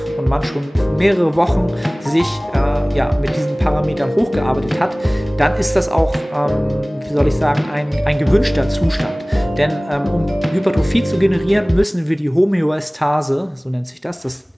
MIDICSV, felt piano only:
0, 0, Header, 1, 2, 480
1, 0, Start_track
1, 0, Tempo, 714286
1, 1716, Time_signature, 4, 2, 24, 8
1, 7957, End_track
2, 0, Start_track
2, 0, Title_t, "Felt piano"
2, 0, Program_c, 0, 0
2, 0, Control_c, 0, 64, 127
2, 0, Note_on_c, 0, 56, 74
2, 0, Note_on_c, 0, 63, 70
2, 0, Note_on_c, 0, 67, 70
2, 0, Note_on_c, 0, 70, 77
2, 0, Note_on_c, 0, 72, 92
2, 327, Note_off_c, 0, 56, 0
2, 331, Note_off_c, 0, 63, 0
2, 334, Note_off_c, 0, 67, 0
2, 337, Note_off_c, 0, 70, 0
2, 339, Note_off_c, 0, 72, 0
2, 513, Note_on_c, 0, 56, 79
2, 518, Note_on_c, 0, 63, 73
2, 526, Note_on_c, 0, 67, 74
2, 530, Note_on_c, 0, 70, 70
2, 534, Note_on_c, 0, 72, 87
2, 887, Note_off_c, 0, 56, 0
2, 889, Note_off_c, 0, 63, 0
2, 893, Note_off_c, 0, 67, 0
2, 895, Note_off_c, 0, 70, 0
2, 897, Note_off_c, 0, 72, 0
2, 992, Note_on_c, 0, 56, 77
2, 995, Note_on_c, 0, 63, 67
2, 1003, Note_on_c, 0, 67, 62
2, 1008, Note_on_c, 0, 70, 71
2, 1012, Note_on_c, 0, 74, 78
2, 1238, Note_on_c, 0, 80, 59
2, 1243, Note_on_c, 0, 75, 45
2, 1244, Note_off_c, 0, 74, 0
2, 1371, Note_off_c, 0, 80, 0
2, 1374, Note_off_c, 0, 75, 0
2, 1380, Note_on_c, 0, 82, 65
2, 1384, Note_on_c, 0, 77, 58
2, 1472, Note_off_c, 0, 82, 0
2, 1474, Note_off_c, 0, 77, 0
2, 1476, Note_on_c, 0, 84, 72
2, 1483, Note_on_c, 0, 79, 59
2, 1530, Note_off_c, 0, 56, 0
2, 1532, Note_off_c, 0, 63, 0
2, 1536, Note_off_c, 0, 67, 0
2, 1538, Note_off_c, 0, 70, 0
2, 1610, Note_off_c, 0, 84, 0
2, 1614, Note_off_c, 0, 79, 0
2, 1622, Note_on_c, 0, 80, 58
2, 1627, Note_on_c, 0, 75, 53
2, 1710, Note_on_c, 0, 55, 84
2, 1715, Note_on_c, 0, 62, 78
2, 1722, Note_on_c, 0, 65, 82
2, 1724, Control_c, 0, 64, 0
2, 1726, Note_on_c, 0, 69, 76
2, 1733, Note_on_c, 0, 70, 103
2, 1822, Control_c, 0, 64, 127
2, 1848, Note_off_c, 0, 80, 0
2, 1851, Note_off_c, 0, 75, 0
2, 2249, Note_off_c, 0, 55, 0
2, 2252, Note_off_c, 0, 62, 0
2, 2255, Note_off_c, 0, 65, 0
2, 2257, Note_off_c, 0, 69, 0
2, 2261, Note_off_c, 0, 70, 0
2, 2428, Note_on_c, 0, 55, 66
2, 2434, Note_on_c, 0, 62, 65
2, 2438, Note_on_c, 0, 65, 69
2, 2445, Note_on_c, 0, 69, 67
2, 2450, Note_on_c, 0, 70, 69
2, 2804, Note_off_c, 0, 55, 0
2, 2807, Note_off_c, 0, 62, 0
2, 2809, Note_off_c, 0, 65, 0
2, 2813, Note_off_c, 0, 69, 0
2, 2815, Note_off_c, 0, 70, 0
2, 2909, Note_on_c, 0, 55, 66
2, 2913, Note_on_c, 0, 62, 53
2, 2919, Note_on_c, 0, 65, 54
2, 2924, Note_on_c, 0, 69, 60
2, 2929, Note_on_c, 0, 58, 65
2, 3383, Note_on_c, 0, 56, 77
2, 3389, Note_on_c, 0, 63, 66
2, 3392, Note_off_c, 0, 55, 0
2, 3394, Note_off_c, 0, 62, 0
2, 3395, Note_on_c, 0, 67, 66
2, 3397, Note_off_c, 0, 65, 0
2, 3399, Note_on_c, 0, 70, 65
2, 3400, Note_off_c, 0, 69, 0
2, 3402, Note_off_c, 0, 58, 0
2, 3405, Control_c, 0, 64, 0
2, 3405, Note_on_c, 0, 72, 85
2, 3507, Control_c, 0, 64, 127
2, 4166, Note_off_c, 0, 56, 0
2, 4169, Note_off_c, 0, 63, 0
2, 4172, Note_off_c, 0, 67, 0
2, 4174, Note_off_c, 0, 70, 0
2, 4177, Note_off_c, 0, 72, 0
2, 4333, Note_on_c, 0, 56, 80
2, 4338, Note_on_c, 0, 63, 71
2, 4344, Note_on_c, 0, 67, 70
2, 4350, Note_on_c, 0, 70, 68
2, 4356, Note_on_c, 0, 75, 89
2, 4716, Note_off_c, 0, 56, 0
2, 4719, Note_off_c, 0, 63, 0
2, 4722, Note_off_c, 0, 67, 0
2, 4725, Note_off_c, 0, 70, 0
2, 4728, Note_off_c, 0, 75, 0
2, 4822, Note_on_c, 0, 56, 74
2, 4827, Note_on_c, 0, 63, 68
2, 4832, Note_on_c, 0, 67, 62
2, 4838, Note_on_c, 0, 70, 62
2, 4841, Note_on_c, 0, 72, 71
2, 5365, Note_off_c, 0, 56, 0
2, 5368, Note_off_c, 0, 63, 0
2, 5370, Note_off_c, 0, 67, 0
2, 5373, Note_off_c, 0, 70, 0
2, 5375, Note_off_c, 0, 72, 0
2, 5549, Note_on_c, 0, 55, 79
2, 5555, Note_on_c, 0, 62, 84
2, 5560, Note_on_c, 0, 65, 77
2, 5565, Control_c, 0, 64, 0
2, 5565, Note_on_c, 0, 69, 77
2, 5572, Note_on_c, 0, 70, 97
2, 5700, Control_c, 0, 64, 127
2, 6089, Note_off_c, 0, 55, 0
2, 6092, Note_off_c, 0, 62, 0
2, 6094, Note_off_c, 0, 65, 0
2, 6097, Note_off_c, 0, 69, 0
2, 6100, Note_off_c, 0, 70, 0
2, 6265, Note_on_c, 0, 55, 76
2, 6271, Note_on_c, 0, 62, 66
2, 6276, Note_on_c, 0, 65, 58
2, 6281, Note_on_c, 0, 69, 66
2, 6287, Note_on_c, 0, 71, 67
2, 6332, Note_on_c, 0, 72, 74
2, 6333, Note_off_c, 0, 71, 0
2, 6642, Note_off_c, 0, 55, 0
2, 6646, Note_off_c, 0, 62, 0
2, 6648, Note_off_c, 0, 65, 0
2, 6650, Note_off_c, 0, 69, 0
2, 6676, Note_off_c, 0, 72, 0
2, 6744, Note_on_c, 0, 55, 64
2, 6749, Note_on_c, 0, 62, 57
2, 6756, Note_on_c, 0, 65, 54
2, 6761, Note_on_c, 0, 69, 57
2, 6764, Note_on_c, 0, 72, 70
2, 7214, Note_off_c, 0, 55, 0
2, 7217, Note_off_c, 0, 62, 0
2, 7221, Note_off_c, 0, 65, 0
2, 7224, Note_on_c, 0, 55, 78
2, 7227, Note_on_c, 0, 62, 65
2, 7228, Note_off_c, 0, 69, 0
2, 7231, Note_on_c, 0, 65, 67
2, 7236, Note_off_c, 0, 72, 0
2, 7238, Note_on_c, 0, 69, 70
2, 7241, Note_on_c, 0, 70, 67
2, 7244, Control_c, 0, 64, 0
2, 7246, Note_on_c, 0, 72, 83
2, 7369, Control_c, 0, 64, 127
2, 7957, Note_off_c, 0, 55, 0
2, 7957, Note_off_c, 0, 62, 0
2, 7957, Note_off_c, 0, 65, 0
2, 7957, Note_off_c, 0, 69, 0
2, 7957, Note_off_c, 0, 70, 0
2, 7957, Note_off_c, 0, 72, 0
2, 7957, End_track
0, 0, End_of_file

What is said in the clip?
und man schon mehrere Wochen sich äh, ja mit diesen Parametern hochgearbeitet hat, dann ist das auch, ähm, wie soll ich sagen, ein, ein gewünschter Zustand. Denn ähm, um Hypertrophie zu generieren, müssen wir die Homöostase, so nennt sich das, das